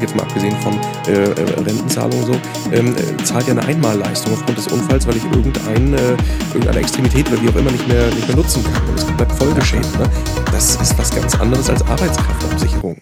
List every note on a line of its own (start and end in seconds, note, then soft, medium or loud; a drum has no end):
0.00 1.46 B2 medium
0.00 1.44 D#3 medium
0.00 1.46 G#3 medium
0.00 1.44 D#4 medium
0.00 1.46 G#4 medium
0.00 riser medium
0.08 closed hi-hat medium
0.19 closed hi-hat medium
0.30 closed hi-hat soft
0.40 closed hi-hat medium
0.51 closed hi-hat medium
0.62 closed hi-hat medium
0.72 closed hi-hat medium
0.83 closed hi-hat medium
0.94 closed hi-hat soft
1.04 closed hi-hat medium
1.15 closed hi-hat medium
1.26 closed hi-hat medium
1.37 closed hi-hat medium
1.47 3.17 A#2 medium
1.47 4.87 D#3 medium
1.47 6.58 F#3 medium
1.47 1.53 D#4 medium
1.47 3.17 D#4 medium
1.47 6.58 F#4 medium
1.47 snare soft
1.47 closed hi-hat medium
1.47 riser medium
1.58 1.63 D#4 loud
1.58 closed hi-hat medium
1.58 mid tom medium
1.69 1.76 D#4 medium
1.69 open hi-hat loud
1.79 1.85 D#4 medium
1.79 closed hi-hat medium
1.79 mid tom medium
1.90 1.95 D#4 loud
1.90 snare soft
1.90 closed hi-hat medium
2.01 2.09 D#4 medium
2.01 closed hi-hat medium
2.12 2.17 D#4 medium
2.12 open hi-hat loud
2.22 2.28 D#4 loud
2.22 closed hi-hat medium
2.33 2.41 D#4 medium
2.33 snare soft
2.33 closed hi-hat medium
2.44 2.49 D#4 medium
2.44 closed hi-hat medium
2.55 2.60 D#4 loud
2.55 open hi-hat loud
2.65 2.73 D#4 medium
2.65 closed hi-hat medium
2.65 mid tom medium
2.76 2.81 D#4 medium
2.76 snare medium
2.76 closed hi-hat medium
2.87 2.92 D#4 loud
2.87 closed hi-hat medium
2.97 3.05 D#4 medium
2.97 open hi-hat loud
2.97 mid tom medium
3.08 3.13 D#4 medium
3.08 closed hi-hat medium
3.19 4.89 B2 medium
3.19 3.24 D#4 loud
3.19 8.29 D#4 medium
3.19 snare medium
3.19 closed hi-hat medium
3.30 3.37 D#4 medium
3.30 closed hi-hat medium
3.30 mid tom medium
3.40 3.45 D#4 medium
3.40 open hi-hat loud
3.51 3.56 D#4 loud
3.51 closed hi-hat soft
3.51 mid tom medium
3.62 3.69 D#4 medium
3.62 snare medium
3.62 closed hi-hat medium
3.72 3.78 D#4 medium
3.72 closed hi-hat medium
3.83 3.88 D#4 loud
3.83 open hi-hat loud
3.94 4.01 D#4 medium
3.94 closed hi-hat medium
4.04 4.10 D#4 medium
4.04 snare medium
4.04 closed hi-hat medium
4.15 4.20 D#4 loud
4.15 closed hi-hat medium
4.26 4.34 D#4 medium
4.26 open hi-hat loud
4.26 mid tom medium
4.37 4.42 D#4 medium
4.37 closed hi-hat medium
4.47 4.52 D#4 loud
4.47 snare medium
4.47 closed hi-hat medium
4.58 4.66 D#4 medium
4.58 closed hi-hat medium
4.69 4.74 D#4 medium
4.69 open hi-hat loud
4.79 4.85 D#4 loud
4.79 closed hi-hat medium
4.79 mid tom medium
4.90 6.60 A#2 medium
4.90 6.60 D#3 medium
4.90 kick loud
4.90 snare medium
4.90 closed hi-hat medium
5.01 5.06 D#4 medium
5.01 closed hi-hat medium
5.01 mid tom medium
5.12 5.17 D#4 medium
5.12 snare medium
5.12 open hi-hat loud
5.22 5.30 D#4 medium
5.22 closed hi-hat soft
5.22 mid tom medium
5.33 5.38 D#4 medium
5.33 kick loud
5.33 snare medium
5.33 closed hi-hat medium
5.44 5.49 D#4 medium
5.44 closed hi-hat soft
5.55 5.62 D#4 medium
5.55 snare medium
5.55 open hi-hat loud
5.65 5.70 D#4 medium
5.65 closed hi-hat medium
5.76 5.84 D#4 medium
5.76 kick loud
5.76 snare medium
5.76 closed hi-hat medium
5.87 5.92 D#4 medium
5.87 closed hi-hat medium
5.97 6.02 D#4 loud
5.97 snare medium
5.97 open hi-hat loud
6.08 6.16 D#4 medium
6.08 closed hi-hat soft
6.08 mid tom medium
6.19 6.24 D#4 medium
6.19 kick loud
6.19 snare medium
6.19 closed hi-hat medium
6.29 6.35 D#4 medium
6.29 closed hi-hat medium
6.40 6.48 D#4 medium
6.40 snare medium
6.40 open hi-hat loud
6.40 mid tom medium
6.51 6.56 D#4 medium
6.51 closed hi-hat medium
6.62 8.31 B2 medium
6.62 8.31 D#3 medium
6.62 8.31 G#3 medium
6.62 6.69 D#4 medium
6.62 8.31 G#4 medium
6.62 kick loud
6.62 snare medium
6.62 closed hi-hat medium
6.72 6.77 D#4 medium
6.72 snare medium
6.72 closed hi-hat medium
6.72 mid tom medium
6.83 6.88 D#4 loud
6.83 snare medium
6.83 open hi-hat loud
6.94 7.01 D#4 medium
6.94 snare medium
6.94 closed hi-hat soft
6.94 mid tom medium
7.04 7.12 D#4 medium
7.04 kick loud
7.04 snare loud
7.04 closed hi-hat medium
7.15 7.20 D#4 medium
7.15 snare medium
7.15 closed hi-hat soft
7.26 7.31 D#4 loud
7.26 snare medium
7.26 open hi-hat loud
7.37 7.44 D#4 medium
7.37 snare medium
7.37 closed hi-hat medium
7.47 7.55 D#4 medium
7.47 kick loud
7.47 snare loud
7.47 closed hi-hat medium
7.47 reverse cymbal medium
7.58 7.63 D#4 medium
7.58 snare medium
7.58 closed hi-hat medium
7.69 7.76 D#4 medium
7.69 snare loud
7.69 open hi-hat loud
7.69 mid tom medium
7.79 7.85 D#4 medium
7.79 snare medium
7.90 7.98 D#4 medium
7.90 kick loud
7.90 snare loud
7.90 closed hi-hat medium
8.01 8.06 D#4 medium
8.01 snare loud
8.01 closed hi-hat medium
8.12 8.19 D#4 medium
8.12 snare loud
8.12 open hi-hat loud
8.22 8.27 D#4 medium
8.22 snare loud
8.22 closed hi-hat medium
8.22 mid tom medium
8.33 10.03 A#2 medium
8.33 12.81 D#3 medium
8.33 10.03 F#3 medium
8.33 10.03 D#4 medium
8.33 8.38 D#4 loud
8.33 12.81 F#4 loud
8.33 kick loud
8.33 closed hi-hat medium
8.33 crash loud
8.33 ride medium
8.33 tambourine soft
8.33 sub drop medium
8.44 8.50 D#2 medium
8.44 8.49 A#4 loud
8.44 closed hi-hat medium
8.44 tambourine soft
8.54 8.61 C#2 loud
8.54 8.62 D#4 medium
8.54 open hi-hat loud
8.54 ride medium
8.54 tambourine medium
8.65 8.72 D#2 medium
8.65 8.70 D#4 loud
8.65 closed hi-hat medium
8.65 tambourine soft
8.76 8.81 A#4 loud
8.76 kick loud
8.76 clap loud
8.76 closed hi-hat medium
8.76 ride medium
8.76 tambourine soft
8.87 8.93 D#2 medium
8.87 8.94 D#4 medium
8.87 closed hi-hat medium
8.87 tambourine soft
8.97 9.04 D#2 loud
8.97 9.03 D#4 loud
8.97 open hi-hat loud
8.97 ride medium
8.97 tambourine medium
9.08 9.15 D#2 medium
9.08 9.13 A#4 loud
9.08 closed hi-hat medium
9.08 mid tom medium
9.08 tambourine soft
9.19 9.27 D#4 medium
9.19 kick loud
9.19 closed hi-hat medium
9.19 ride medium
9.19 tambourine soft
9.29 9.36 D#2 medium
9.29 9.35 D#4 loud
9.29 closed hi-hat medium
9.29 tambourine soft
9.40 9.47 D#2 loud
9.40 9.45 A#4 loud
9.40 open hi-hat loud
9.40 ride medium
9.40 tambourine medium
9.51 9.58 D#2 loud
9.51 9.59 D#4 medium
9.51 closed hi-hat medium
9.51 mid tom medium
9.51 tambourine soft
9.62 9.67 D#4 loud
9.62 kick loud
9.62 clap loud
9.62 closed hi-hat medium
9.62 ride medium
9.62 tambourine soft
9.72 9.79 D#2 medium
9.72 9.78 A#4 loud
9.72 closed hi-hat medium
9.72 tambourine soft
9.83 9.90 D#2 loud
9.83 9.91 D#4 medium
9.83 open hi-hat loud
9.83 ride medium
9.83 tambourine medium
9.94 10.01 D#2 medium
9.94 9.99 D#4 loud
9.94 closed hi-hat medium
9.94 mid tom medium
9.94 tambourine soft
10.05 11.74 B2 medium
10.05 12.81 F#3 medium
10.05 12.81 D#4 medium
10.05 10.10 B4 loud
10.05 kick loud
10.05 closed hi-hat medium
10.05 ride medium
10.05 tambourine soft
10.15 10.22 B1 medium
10.15 10.23 D#4 medium
10.15 closed hi-hat medium
10.15 tambourine soft
10.26 10.33 F#1 loud
10.26 10.31 D#4 loud
10.26 open hi-hat loud
10.26 ride medium
10.26 tambourine medium
10.37 10.43 B1 medium
10.37 10.42 B4 loud
10.37 closed hi-hat medium
10.37 tambourine soft
10.47 10.55 D#4 medium
10.47 kick loud
10.47 clap loud
10.47 closed hi-hat medium
10.47 ride medium
10.47 tambourine soft
10.58 10.65 B1 medium
10.58 10.63 D#4 loud
10.58 closed hi-hat medium
10.58 tambourine soft
10.69 10.75 B1 loud
10.69 10.74 B4 loud
10.69 open hi-hat loud
10.69 ride medium
10.69 tambourine medium
10.79 10.86 B1 medium
10.79 10.87 D#4 medium
10.79 closed hi-hat medium
10.79 mid tom medium
10.79 tambourine soft
10.90 10.95 D#4 loud
10.90 kick loud
10.90 closed hi-hat medium
10.90 ride medium
10.90 tambourine soft
11.01 11.08 B1 medium
11.01 11.06 B4 loud
11.01 clap soft
11.01 closed hi-hat medium
11.01 tambourine soft
11.12 11.18 B1 loud
11.12 11.19 D#4 medium
11.12 open hi-hat loud
11.12 mid tom medium
11.12 ride medium
11.12 tambourine medium
11.22 11.29 B1 medium
11.22 11.28 D#4 loud
11.22 closed hi-hat medium
11.22 tambourine soft
11.33 11.38 B4 loud
11.33 kick loud
11.33 clap loud
11.33 closed hi-hat medium
11.33 ride medium
11.33 tambourine soft
11.44 11.50 B1 medium
11.44 11.52 D#4 medium
11.44 closed hi-hat medium
11.44 tambourine soft
11.55 11.61 B1 medium
11.55 11.60 D#4 loud
11.55 open hi-hat loud
11.55 mid tom medium
11.55 ride medium
11.55 tambourine medium
11.65 11.72 B1 medium
11.65 11.70 B4 loud
11.65 closed hi-hat medium
11.65 mid tom medium
11.65 tambourine soft
11.76 12.81 A#2 medium
11.76 11.84 D#4 medium
11.76 kick loud
11.76 closed hi-hat medium
11.76 ride medium
11.76 tambourine soft
11.87 11.93 D#2 medium
11.87 11.92 D#4 loud
11.87 closed hi-hat soft
11.87 tambourine soft
11.97 12.04 C#2 loud
11.97 12.03 A#4 loud
11.97 open hi-hat loud
11.97 ride medium
11.97 tambourine medium
12.08 12.15 D#2 medium
12.08 12.16 D#4 medium
12.08 closed hi-hat medium
12.08 tambourine soft
12.19 12.24 D#4 loud
12.19 kick loud
12.19 clap loud
12.19 closed hi-hat medium
12.19 ride medium
12.19 tambourine soft
12.30 12.36 D#2 medium
12.30 12.35 A#4 loud
12.30 closed hi-hat soft
12.30 tambourine soft
12.40 12.47 D#2 loud
12.40 12.48 D#4 medium
12.40 open hi-hat loud
12.40 ride medium
12.40 tambourine medium
12.51 12.58 D#2 medium
12.51 12.56 D#4 loud
12.51 closed hi-hat medium
12.51 mid tom medium
12.51 tambourine soft
12.62 12.67 A#4 loud
12.62 kick loud
12.62 closed hi-hat medium
12.62 ride medium
12.62 tambourine soft
12.72 12.79 D#2 medium
12.72 12.80 D#4 medium
12.72 closed hi-hat medium
12.72 tambourine soft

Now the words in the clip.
jetzt mal abgesehen von äh, äh Rentenzahlungen so, ähm, äh, zahlt ja eine Einmalleistung aufgrund des Unfalls, weil ich irgendein, äh, irgendeine Extremität oder wie auch immer nicht mehr nicht mehr nutzen kann und es bleibt Folgeschäden. Ja, ne? Das ist was ganz anderes als Arbeitskraftabsicherung.